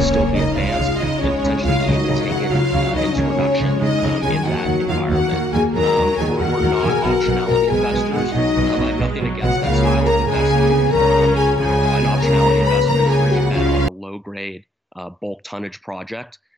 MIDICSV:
0, 0, Header, 1, 9, 480
1, 0, Start_track
1, 0, Tempo, 432277
1, 2066, Time_signature, 12, 3, 24, 8
1, 15416, End_track
2, 0, Start_track
2, 0, Title_t, "Violin section"
2, 0, Program_c, 0, 48
2, 0, Note_on_c, 0, 73, 79
2, 377, Note_on_c, 0, 75, 69
2, 379, Note_off_c, 0, 73, 0
2, 614, Note_off_c, 0, 75, 0
2, 638, Note_on_c, 0, 77, 80
2, 1096, Note_on_c, 0, 75, 74
2, 1102, Note_off_c, 0, 77, 0
2, 1340, Note_off_c, 0, 75, 0
2, 1357, Note_on_c, 0, 73, 72
2, 1826, Note_on_c, 0, 77, 76
2, 1832, Note_off_c, 0, 73, 0
2, 2062, Note_off_c, 0, 77, 0
2, 2084, Note_on_c, 0, 75, 73
2, 2548, Note_off_c, 0, 75, 0
2, 2564, Note_on_c, 0, 78, 76
2, 2794, Note_on_c, 0, 77, 79
2, 2798, Note_off_c, 0, 78, 0
2, 3275, Note_off_c, 0, 77, 0
2, 3276, Note_on_c, 0, 75, 70
2, 3510, Note_off_c, 0, 75, 0
2, 3517, Note_on_c, 0, 73, 70
2, 4223, Note_off_c, 0, 73, 0
2, 4244, Note_on_c, 0, 75, 81
2, 4681, Note_on_c, 0, 80, 74
2, 4709, Note_off_c, 0, 75, 0
2, 4770, Note_off_c, 0, 80, 0
2, 4941, Note_on_c, 0, 78, 67
2, 5414, Note_off_c, 0, 78, 0
2, 5431, Note_on_c, 0, 77, 74
2, 5520, Note_off_c, 0, 77, 0
2, 5665, Note_on_c, 0, 78, 80
2, 6138, Note_off_c, 0, 78, 0
2, 6140, Note_on_c, 0, 80, 74
2, 6229, Note_off_c, 0, 80, 0
2, 6389, Note_on_c, 0, 82, 80
2, 6860, Note_off_c, 0, 82, 0
2, 6868, Note_on_c, 0, 80, 74
2, 6957, Note_off_c, 0, 80, 0
2, 7088, Note_on_c, 0, 78, 75
2, 7567, Note_off_c, 0, 78, 0
2, 7585, Note_on_c, 0, 80, 76
2, 7823, Note_on_c, 0, 78, 78
2, 7826, Note_off_c, 0, 80, 0
2, 8305, Note_off_c, 0, 78, 0
2, 8310, Note_on_c, 0, 82, 84
2, 8548, Note_off_c, 0, 82, 0
2, 8562, Note_on_c, 0, 80, 75
2, 9022, Note_off_c, 0, 80, 0
2, 9042, Note_on_c, 0, 78, 73
2, 9260, Note_on_c, 0, 75, 80
2, 9268, Note_off_c, 0, 78, 0
2, 9979, Note_off_c, 0, 75, 0
2, 10464, Note_on_c, 0, 78, 80
2, 10684, Note_off_c, 0, 78, 0
2, 10706, Note_on_c, 0, 77, 85
2, 10932, Note_on_c, 0, 80, 81
2, 10941, Note_off_c, 0, 77, 0
2, 11021, Note_off_c, 0, 80, 0
2, 11175, Note_on_c, 0, 82, 86
2, 11263, Note_off_c, 0, 82, 0
2, 11423, Note_on_c, 0, 80, 92
2, 12125, Note_off_c, 0, 80, 0
2, 12141, Note_on_c, 0, 82, 90
2, 12610, Note_off_c, 0, 82, 0
2, 12622, Note_on_c, 0, 80, 86
2, 12830, Note_off_c, 0, 80, 0
2, 12843, Note_on_c, 0, 80, 91
2, 13555, Note_off_c, 0, 80, 0
2, 13564, Note_on_c, 0, 82, 84
2, 14044, Note_on_c, 0, 83, 83
2, 14051, Note_off_c, 0, 82, 0
2, 14277, Note_on_c, 0, 82, 89
2, 14290, Note_off_c, 0, 83, 0
2, 14522, Note_off_c, 0, 82, 0
2, 14538, Note_on_c, 0, 80, 81
2, 14773, Note_off_c, 0, 80, 0
2, 14796, Note_on_c, 0, 78, 78
2, 15015, Note_on_c, 0, 77, 77
2, 15027, Note_off_c, 0, 78, 0
2, 15416, Note_off_c, 0, 77, 0
2, 15416, End_track
3, 0, Start_track
3, 0, Title_t, "Violin section"
3, 0, Program_c, 1, 48
3, 0, Note_on_c, 1, 73, 68
3, 380, Note_off_c, 1, 73, 0
3, 387, Note_on_c, 1, 75, 69
3, 606, Note_on_c, 1, 77, 71
3, 619, Note_off_c, 1, 75, 0
3, 1086, Note_off_c, 1, 77, 0
3, 1100, Note_on_c, 1, 75, 72
3, 1329, Note_on_c, 1, 73, 72
3, 1342, Note_off_c, 1, 75, 0
3, 1818, Note_off_c, 1, 73, 0
3, 1826, Note_on_c, 1, 77, 73
3, 2056, Note_on_c, 1, 75, 74
3, 2063, Note_off_c, 1, 77, 0
3, 2544, Note_off_c, 1, 75, 0
3, 2553, Note_on_c, 1, 78, 72
3, 2642, Note_off_c, 1, 78, 0
3, 2800, Note_on_c, 1, 77, 69
3, 3263, Note_on_c, 1, 75, 75
3, 3268, Note_off_c, 1, 77, 0
3, 3499, Note_on_c, 1, 73, 76
3, 3504, Note_off_c, 1, 75, 0
3, 4228, Note_off_c, 1, 73, 0
3, 4248, Note_on_c, 1, 75, 75
3, 4699, Note_on_c, 1, 80, 82
3, 4711, Note_off_c, 1, 75, 0
3, 4940, Note_off_c, 1, 80, 0
3, 4956, Note_on_c, 1, 78, 69
3, 5422, Note_on_c, 1, 77, 72
3, 5432, Note_off_c, 1, 78, 0
3, 5511, Note_off_c, 1, 77, 0
3, 5658, Note_on_c, 1, 78, 68
3, 6135, Note_off_c, 1, 78, 0
3, 6151, Note_on_c, 1, 80, 69
3, 6240, Note_off_c, 1, 80, 0
3, 6394, Note_on_c, 1, 82, 78
3, 6855, Note_on_c, 1, 80, 78
3, 6863, Note_off_c, 1, 82, 0
3, 7098, Note_on_c, 1, 78, 79
3, 7103, Note_off_c, 1, 80, 0
3, 7563, Note_on_c, 1, 80, 77
3, 7572, Note_off_c, 1, 78, 0
3, 7808, Note_on_c, 1, 78, 81
3, 7815, Note_off_c, 1, 80, 0
3, 8288, Note_off_c, 1, 78, 0
3, 8304, Note_on_c, 1, 82, 77
3, 8540, Note_off_c, 1, 82, 0
3, 8545, Note_on_c, 1, 80, 64
3, 9013, Note_off_c, 1, 80, 0
3, 9027, Note_on_c, 1, 78, 75
3, 9116, Note_off_c, 1, 78, 0
3, 9265, Note_on_c, 1, 75, 75
3, 9966, Note_off_c, 1, 75, 0
3, 10466, Note_on_c, 1, 78, 86
3, 10685, Note_off_c, 1, 78, 0
3, 10710, Note_on_c, 1, 77, 82
3, 10926, Note_on_c, 1, 80, 85
3, 10938, Note_off_c, 1, 77, 0
3, 11171, Note_off_c, 1, 80, 0
3, 11200, Note_on_c, 1, 82, 86
3, 11424, Note_off_c, 1, 82, 0
3, 11425, Note_on_c, 1, 80, 80
3, 12117, Note_on_c, 1, 82, 83
3, 12126, Note_off_c, 1, 80, 0
3, 12598, Note_off_c, 1, 82, 0
3, 12616, Note_on_c, 1, 80, 80
3, 12705, Note_off_c, 1, 80, 0
3, 12869, Note_on_c, 1, 80, 87
3, 13568, Note_off_c, 1, 80, 0
3, 13569, Note_on_c, 1, 82, 90
3, 14043, Note_off_c, 1, 82, 0
3, 14052, Note_on_c, 1, 83, 82
3, 14290, Note_off_c, 1, 83, 0
3, 14305, Note_on_c, 1, 82, 78
3, 14537, Note_off_c, 1, 82, 0
3, 14567, Note_on_c, 1, 80, 70
3, 14792, Note_off_c, 1, 80, 0
3, 14807, Note_on_c, 1, 78, 75
3, 15027, Note_off_c, 1, 78, 0
3, 15054, Note_on_c, 1, 77, 75
3, 15416, Note_off_c, 1, 77, 0
3, 15416, End_track
4, 0, Start_track
4, 0, Title_t, "French horn section"
4, 0, Program_c, 2, 60
4, 0, Note_on_c, 2, 61, 92
4, 377, Note_off_c, 2, 61, 0
4, 381, Note_on_c, 2, 63, 87
4, 621, Note_off_c, 2, 63, 0
4, 644, Note_on_c, 2, 65, 89
4, 1115, Note_off_c, 2, 65, 0
4, 1115, Note_on_c, 2, 63, 87
4, 1327, Note_on_c, 2, 61, 91
4, 1345, Note_off_c, 2, 63, 0
4, 1808, Note_off_c, 2, 61, 0
4, 1808, Note_on_c, 2, 65, 82
4, 2053, Note_off_c, 2, 65, 0
4, 2074, Note_on_c, 2, 63, 80
4, 2543, Note_on_c, 2, 66, 93
4, 2553, Note_off_c, 2, 63, 0
4, 2782, Note_off_c, 2, 66, 0
4, 2812, Note_on_c, 2, 65, 87
4, 3256, Note_on_c, 2, 63, 89
4, 3274, Note_off_c, 2, 65, 0
4, 3472, Note_on_c, 2, 61, 90
4, 3500, Note_off_c, 2, 63, 0
4, 4215, Note_off_c, 2, 61, 0
4, 4224, Note_on_c, 2, 63, 87
4, 4678, Note_on_c, 2, 68, 79
4, 4699, Note_off_c, 2, 63, 0
4, 4794, Note_off_c, 2, 68, 0
4, 4945, Note_on_c, 2, 66, 77
4, 5415, Note_on_c, 2, 65, 84
4, 5417, Note_off_c, 2, 66, 0
4, 5660, Note_on_c, 2, 66, 86
4, 5662, Note_off_c, 2, 65, 0
4, 6136, Note_off_c, 2, 66, 0
4, 6139, Note_on_c, 2, 68, 87
4, 6250, Note_off_c, 2, 68, 0
4, 6387, Note_on_c, 2, 70, 96
4, 6859, Note_off_c, 2, 70, 0
4, 6875, Note_on_c, 2, 68, 90
4, 7086, Note_on_c, 2, 66, 89
4, 7108, Note_off_c, 2, 68, 0
4, 7576, Note_off_c, 2, 66, 0
4, 7583, Note_on_c, 2, 68, 88
4, 7824, Note_on_c, 2, 66, 89
4, 7825, Note_off_c, 2, 68, 0
4, 8282, Note_on_c, 2, 70, 98
4, 8296, Note_off_c, 2, 66, 0
4, 8529, Note_off_c, 2, 70, 0
4, 8531, Note_on_c, 2, 68, 83
4, 8998, Note_on_c, 2, 66, 93
4, 9016, Note_off_c, 2, 68, 0
4, 9242, Note_on_c, 2, 63, 89
4, 9245, Note_off_c, 2, 66, 0
4, 9955, Note_off_c, 2, 63, 0
4, 10448, Note_on_c, 2, 66, 92
4, 10675, Note_off_c, 2, 66, 0
4, 10710, Note_on_c, 2, 65, 98
4, 10939, Note_off_c, 2, 65, 0
4, 10948, Note_on_c, 2, 68, 96
4, 11168, Note_on_c, 2, 70, 100
4, 11177, Note_off_c, 2, 68, 0
4, 11278, Note_off_c, 2, 70, 0
4, 11398, Note_on_c, 2, 68, 99
4, 12111, Note_on_c, 2, 70, 103
4, 12112, Note_off_c, 2, 68, 0
4, 12595, Note_on_c, 2, 68, 94
4, 12605, Note_off_c, 2, 70, 0
4, 12820, Note_off_c, 2, 68, 0
4, 12833, Note_on_c, 2, 68, 102
4, 13550, Note_off_c, 2, 68, 0
4, 13567, Note_on_c, 2, 70, 98
4, 14034, Note_on_c, 2, 71, 106
4, 14042, Note_off_c, 2, 70, 0
4, 14280, Note_off_c, 2, 71, 0
4, 14296, Note_on_c, 2, 70, 98
4, 14516, Note_on_c, 2, 68, 93
4, 14537, Note_off_c, 2, 70, 0
4, 14767, Note_off_c, 2, 68, 0
4, 14768, Note_on_c, 2, 66, 90
4, 15011, Note_on_c, 2, 65, 94
4, 15012, Note_off_c, 2, 66, 0
4, 15416, Note_off_c, 2, 65, 0
4, 15416, End_track
5, 0, Start_track
5, 0, Title_t, "Harp"
5, 0, Program_c, 3, 46
5, 0, Note_on_c, 3, 49, 59
5, 0, Note_on_c, 3, 61, 49
5, 0, Note_on_c, 3, 65, 49
5, 0, Note_on_c, 3, 68, 52
5, 1861, Note_off_c, 3, 49, 0
5, 1874, Note_on_c, 3, 49, 55
5, 1911, Note_off_c, 3, 61, 0
5, 1924, Note_on_c, 3, 61, 45
5, 1975, Note_on_c, 3, 66, 47
5, 2026, Note_on_c, 3, 70, 46
5, 2041, Note_off_c, 3, 65, 0
5, 2067, Note_off_c, 3, 68, 0
5, 4755, Note_on_c, 3, 51, 57
5, 4804, Note_on_c, 3, 58, 49
5, 4842, Note_off_c, 3, 66, 0
5, 4856, Note_on_c, 3, 66, 47
5, 4876, Note_off_c, 3, 49, 0
5, 4893, Note_off_c, 3, 70, 0
5, 4901, Note_off_c, 3, 61, 0
5, 4906, Note_on_c, 3, 70, 45
5, 7621, Note_on_c, 3, 47, 57
5, 7673, Note_on_c, 3, 63, 47
5, 7706, Note_off_c, 3, 66, 0
5, 7719, Note_on_c, 3, 66, 48
5, 7747, Note_off_c, 3, 51, 0
5, 7771, Note_off_c, 3, 58, 0
5, 7773, Note_on_c, 3, 71, 46
5, 7823, Note_off_c, 3, 70, 0
5, 10501, Note_on_c, 3, 49, 62
5, 10550, Note_on_c, 3, 61, 51
5, 10604, Note_on_c, 3, 65, 49
5, 10614, Note_off_c, 3, 47, 0
5, 10640, Note_off_c, 3, 63, 0
5, 10651, Note_on_c, 3, 68, 54
5, 10663, Note_off_c, 3, 66, 0
5, 10689, Note_off_c, 3, 71, 0
5, 13359, Note_off_c, 3, 49, 0
5, 13372, Note_on_c, 3, 49, 59
5, 13415, Note_off_c, 3, 61, 0
5, 13428, Note_on_c, 3, 61, 48
5, 13461, Note_off_c, 3, 65, 0
5, 13474, Note_on_c, 3, 65, 51
5, 13528, Note_on_c, 3, 73, 49
5, 13573, Note_off_c, 3, 68, 0
5, 15416, Note_off_c, 3, 49, 0
5, 15416, Note_off_c, 3, 61, 0
5, 15416, Note_off_c, 3, 65, 0
5, 15416, Note_off_c, 3, 73, 0
5, 15416, End_track
6, 0, Start_track
6, 0, Title_t, "Viola section"
6, 0, Program_c, 4, 48
6, 0, Note_on_c, 4, 58, 82
6, 582, Note_off_c, 4, 58, 0
6, 631, Note_on_c, 4, 56, 63
6, 2073, Note_off_c, 4, 56, 0
6, 2073, Note_on_c, 4, 54, 71
6, 3488, Note_off_c, 4, 54, 0
6, 3518, Note_on_c, 4, 58, 69
6, 3751, Note_off_c, 4, 58, 0
6, 3755, Note_on_c, 4, 54, 62
6, 3991, Note_on_c, 4, 56, 64
6, 3995, Note_off_c, 4, 54, 0
6, 4932, Note_off_c, 4, 56, 0
6, 4966, Note_on_c, 4, 54, 63
6, 5662, Note_off_c, 4, 54, 0
6, 5677, Note_on_c, 4, 58, 76
6, 6388, Note_on_c, 4, 54, 70
6, 6394, Note_off_c, 4, 58, 0
6, 7108, Note_on_c, 4, 70, 71
6, 7109, Note_off_c, 4, 54, 0
6, 8545, Note_off_c, 4, 70, 0
6, 8555, Note_on_c, 4, 56, 75
6, 9267, Note_off_c, 4, 56, 0
6, 9270, Note_on_c, 4, 54, 73
6, 9969, Note_off_c, 4, 54, 0
6, 9995, Note_on_c, 4, 56, 74
6, 10226, Note_off_c, 4, 56, 0
6, 10230, Note_on_c, 4, 54, 69
6, 10463, Note_off_c, 4, 54, 0
6, 10471, Note_on_c, 4, 56, 66
6, 10560, Note_off_c, 4, 56, 0
6, 10723, Note_on_c, 4, 58, 71
6, 11415, Note_off_c, 4, 58, 0
6, 11438, Note_on_c, 4, 56, 80
6, 11663, Note_off_c, 4, 56, 0
6, 11672, Note_on_c, 4, 58, 76
6, 11899, Note_off_c, 4, 58, 0
6, 11913, Note_on_c, 4, 59, 71
6, 12144, Note_off_c, 4, 59, 0
6, 12146, Note_on_c, 4, 61, 78
6, 12848, Note_off_c, 4, 61, 0
6, 12871, Note_on_c, 4, 53, 73
6, 13099, Note_off_c, 4, 53, 0
6, 13105, Note_on_c, 4, 56, 68
6, 13336, Note_off_c, 4, 56, 0
6, 13341, Note_on_c, 4, 59, 70
6, 13575, Note_on_c, 4, 58, 64
6, 13579, Note_off_c, 4, 59, 0
6, 15017, Note_off_c, 4, 58, 0
6, 15017, Note_on_c, 4, 61, 81
6, 15416, Note_off_c, 4, 61, 0
6, 15416, End_track
7, 0, Start_track
7, 0, Title_t, "Cello section"
7, 0, Program_c, 5, 48
7, 145, Note_on_c, 5, 49, 63
7, 234, Note_off_c, 5, 49, 0
7, 400, Note_on_c, 5, 49, 62
7, 489, Note_off_c, 5, 49, 0
7, 630, Note_on_c, 5, 49, 65
7, 719, Note_off_c, 5, 49, 0
7, 881, Note_on_c, 5, 49, 56
7, 969, Note_off_c, 5, 49, 0
7, 1122, Note_on_c, 5, 49, 68
7, 1210, Note_off_c, 5, 49, 0
7, 1361, Note_on_c, 5, 49, 68
7, 1450, Note_off_c, 5, 49, 0
7, 1604, Note_on_c, 5, 49, 66
7, 1693, Note_off_c, 5, 49, 0
7, 1852, Note_on_c, 5, 49, 61
7, 1941, Note_off_c, 5, 49, 0
7, 2085, Note_on_c, 5, 49, 66
7, 2174, Note_off_c, 5, 49, 0
7, 2318, Note_on_c, 5, 49, 63
7, 2407, Note_off_c, 5, 49, 0
7, 2557, Note_on_c, 5, 49, 60
7, 2646, Note_off_c, 5, 49, 0
7, 2792, Note_on_c, 5, 49, 64
7, 2881, Note_off_c, 5, 49, 0
7, 3045, Note_on_c, 5, 49, 59
7, 3133, Note_off_c, 5, 49, 0
7, 3275, Note_on_c, 5, 49, 61
7, 3363, Note_off_c, 5, 49, 0
7, 3524, Note_on_c, 5, 49, 66
7, 3613, Note_off_c, 5, 49, 0
7, 3764, Note_on_c, 5, 49, 60
7, 3853, Note_off_c, 5, 49, 0
7, 4000, Note_on_c, 5, 49, 64
7, 4088, Note_off_c, 5, 49, 0
7, 4234, Note_on_c, 5, 49, 67
7, 4322, Note_off_c, 5, 49, 0
7, 4473, Note_on_c, 5, 49, 61
7, 4562, Note_off_c, 5, 49, 0
7, 4708, Note_on_c, 5, 49, 62
7, 4797, Note_off_c, 5, 49, 0
7, 4946, Note_on_c, 5, 51, 65
7, 5035, Note_off_c, 5, 51, 0
7, 5181, Note_on_c, 5, 51, 61
7, 5270, Note_off_c, 5, 51, 0
7, 5428, Note_on_c, 5, 51, 64
7, 5516, Note_off_c, 5, 51, 0
7, 5670, Note_on_c, 5, 51, 61
7, 5759, Note_off_c, 5, 51, 0
7, 5906, Note_on_c, 5, 51, 57
7, 5994, Note_off_c, 5, 51, 0
7, 6153, Note_on_c, 5, 51, 60
7, 6242, Note_off_c, 5, 51, 0
7, 6392, Note_on_c, 5, 51, 62
7, 6481, Note_off_c, 5, 51, 0
7, 6640, Note_on_c, 5, 51, 61
7, 6729, Note_off_c, 5, 51, 0
7, 6879, Note_on_c, 5, 51, 66
7, 6968, Note_off_c, 5, 51, 0
7, 7123, Note_on_c, 5, 51, 68
7, 7211, Note_off_c, 5, 51, 0
7, 7357, Note_on_c, 5, 51, 60
7, 7446, Note_off_c, 5, 51, 0
7, 7604, Note_on_c, 5, 51, 67
7, 7693, Note_off_c, 5, 51, 0
7, 7842, Note_on_c, 5, 47, 71
7, 7931, Note_off_c, 5, 47, 0
7, 8070, Note_on_c, 5, 47, 66
7, 8159, Note_off_c, 5, 47, 0
7, 8319, Note_on_c, 5, 47, 69
7, 8408, Note_off_c, 5, 47, 0
7, 8558, Note_on_c, 5, 47, 66
7, 8647, Note_off_c, 5, 47, 0
7, 8796, Note_on_c, 5, 47, 64
7, 8885, Note_off_c, 5, 47, 0
7, 9041, Note_on_c, 5, 47, 67
7, 9130, Note_off_c, 5, 47, 0
7, 9272, Note_on_c, 5, 47, 66
7, 9361, Note_off_c, 5, 47, 0
7, 9506, Note_on_c, 5, 47, 65
7, 9595, Note_off_c, 5, 47, 0
7, 9745, Note_on_c, 5, 47, 71
7, 9834, Note_off_c, 5, 47, 0
7, 9988, Note_on_c, 5, 47, 70
7, 10076, Note_off_c, 5, 47, 0
7, 10216, Note_on_c, 5, 47, 65
7, 10305, Note_off_c, 5, 47, 0
7, 10469, Note_on_c, 5, 47, 68
7, 10558, Note_off_c, 5, 47, 0
7, 10707, Note_on_c, 5, 49, 80
7, 11336, Note_off_c, 5, 49, 0
7, 11429, Note_on_c, 5, 49, 76
7, 12057, Note_off_c, 5, 49, 0
7, 12147, Note_on_c, 5, 49, 76
7, 12778, Note_off_c, 5, 49, 0
7, 12865, Note_on_c, 5, 49, 72
7, 13495, Note_off_c, 5, 49, 0
7, 13588, Note_on_c, 5, 49, 80
7, 14218, Note_off_c, 5, 49, 0
7, 14312, Note_on_c, 5, 49, 70
7, 14940, Note_off_c, 5, 49, 0
7, 15031, Note_on_c, 5, 49, 71
7, 15416, Note_off_c, 5, 49, 0
7, 15416, End_track
8, 0, Start_track
8, 0, Title_t, "Timpani"
8, 0, Program_c, 6, 47
8, 2095, Note_on_c, 6, 49, 82
8, 2760, Note_off_c, 6, 49, 0
8, 10702, Note_on_c, 6, 49, 72
8, 11374, Note_off_c, 6, 49, 0
8, 13583, Note_on_c, 6, 49, 67
8, 14256, Note_off_c, 6, 49, 0
8, 15416, End_track
9, 0, Start_track
9, 0, Title_t, "Double bass section"
9, 0, Program_c, 7, 48
9, 144, Note_on_c, 7, 37, 63
9, 232, Note_off_c, 7, 37, 0
9, 385, Note_on_c, 7, 37, 62
9, 474, Note_off_c, 7, 37, 0
9, 633, Note_on_c, 7, 37, 68
9, 722, Note_off_c, 7, 37, 0
9, 877, Note_on_c, 7, 37, 67
9, 966, Note_off_c, 7, 37, 0
9, 1118, Note_on_c, 7, 37, 65
9, 1207, Note_off_c, 7, 37, 0
9, 1349, Note_on_c, 7, 37, 65
9, 1438, Note_off_c, 7, 37, 0
9, 1591, Note_on_c, 7, 37, 60
9, 1680, Note_off_c, 7, 37, 0
9, 1824, Note_on_c, 7, 37, 62
9, 1913, Note_off_c, 7, 37, 0
9, 2068, Note_on_c, 7, 37, 63
9, 2157, Note_off_c, 7, 37, 0
9, 2307, Note_on_c, 7, 37, 64
9, 2395, Note_off_c, 7, 37, 0
9, 2543, Note_on_c, 7, 37, 59
9, 2632, Note_off_c, 7, 37, 0
9, 2782, Note_on_c, 7, 37, 66
9, 2870, Note_off_c, 7, 37, 0
9, 3030, Note_on_c, 7, 37, 60
9, 3119, Note_off_c, 7, 37, 0
9, 3261, Note_on_c, 7, 37, 57
9, 3350, Note_off_c, 7, 37, 0
9, 3503, Note_on_c, 7, 37, 66
9, 3592, Note_off_c, 7, 37, 0
9, 3736, Note_on_c, 7, 37, 62
9, 3825, Note_off_c, 7, 37, 0
9, 3982, Note_on_c, 7, 37, 61
9, 4071, Note_off_c, 7, 37, 0
9, 4221, Note_on_c, 7, 37, 62
9, 4310, Note_off_c, 7, 37, 0
9, 4456, Note_on_c, 7, 37, 63
9, 4545, Note_off_c, 7, 37, 0
9, 4698, Note_on_c, 7, 37, 62
9, 4787, Note_off_c, 7, 37, 0
9, 4940, Note_on_c, 7, 39, 62
9, 5029, Note_off_c, 7, 39, 0
9, 5176, Note_on_c, 7, 39, 60
9, 5265, Note_off_c, 7, 39, 0
9, 5418, Note_on_c, 7, 39, 65
9, 5507, Note_off_c, 7, 39, 0
9, 5655, Note_on_c, 7, 39, 65
9, 5744, Note_off_c, 7, 39, 0
9, 5893, Note_on_c, 7, 39, 60
9, 5982, Note_off_c, 7, 39, 0
9, 6144, Note_on_c, 7, 39, 59
9, 6232, Note_off_c, 7, 39, 0
9, 6387, Note_on_c, 7, 39, 66
9, 6476, Note_off_c, 7, 39, 0
9, 6626, Note_on_c, 7, 39, 65
9, 6715, Note_off_c, 7, 39, 0
9, 6855, Note_on_c, 7, 39, 64
9, 6944, Note_off_c, 7, 39, 0
9, 7098, Note_on_c, 7, 39, 63
9, 7187, Note_off_c, 7, 39, 0
9, 7332, Note_on_c, 7, 39, 63
9, 7421, Note_off_c, 7, 39, 0
9, 7570, Note_on_c, 7, 39, 61
9, 7659, Note_off_c, 7, 39, 0
9, 7816, Note_on_c, 7, 35, 67
9, 7905, Note_off_c, 7, 35, 0
9, 8060, Note_on_c, 7, 35, 68
9, 8149, Note_off_c, 7, 35, 0
9, 8307, Note_on_c, 7, 35, 60
9, 8396, Note_off_c, 7, 35, 0
9, 8547, Note_on_c, 7, 35, 71
9, 8636, Note_off_c, 7, 35, 0
9, 8782, Note_on_c, 7, 35, 64
9, 8871, Note_off_c, 7, 35, 0
9, 9017, Note_on_c, 7, 35, 62
9, 9106, Note_off_c, 7, 35, 0
9, 9261, Note_on_c, 7, 35, 74
9, 9350, Note_off_c, 7, 35, 0
9, 9509, Note_on_c, 7, 35, 67
9, 9598, Note_off_c, 7, 35, 0
9, 9751, Note_on_c, 7, 35, 72
9, 9840, Note_off_c, 7, 35, 0
9, 9989, Note_on_c, 7, 35, 63
9, 10077, Note_off_c, 7, 35, 0
9, 10227, Note_on_c, 7, 35, 66
9, 10316, Note_off_c, 7, 35, 0
9, 10469, Note_on_c, 7, 35, 67
9, 10558, Note_off_c, 7, 35, 0
9, 10696, Note_on_c, 7, 37, 77
9, 11331, Note_off_c, 7, 37, 0
9, 11432, Note_on_c, 7, 37, 73
9, 12059, Note_off_c, 7, 37, 0
9, 12144, Note_on_c, 7, 37, 75
9, 12777, Note_off_c, 7, 37, 0
9, 12873, Note_on_c, 7, 37, 78
9, 13499, Note_off_c, 7, 37, 0
9, 13579, Note_on_c, 7, 37, 74
9, 14213, Note_off_c, 7, 37, 0
9, 14307, Note_on_c, 7, 37, 70
9, 14938, Note_off_c, 7, 37, 0
9, 15024, Note_on_c, 7, 37, 68
9, 15416, Note_off_c, 7, 37, 0
9, 15416, End_track
0, 0, End_of_file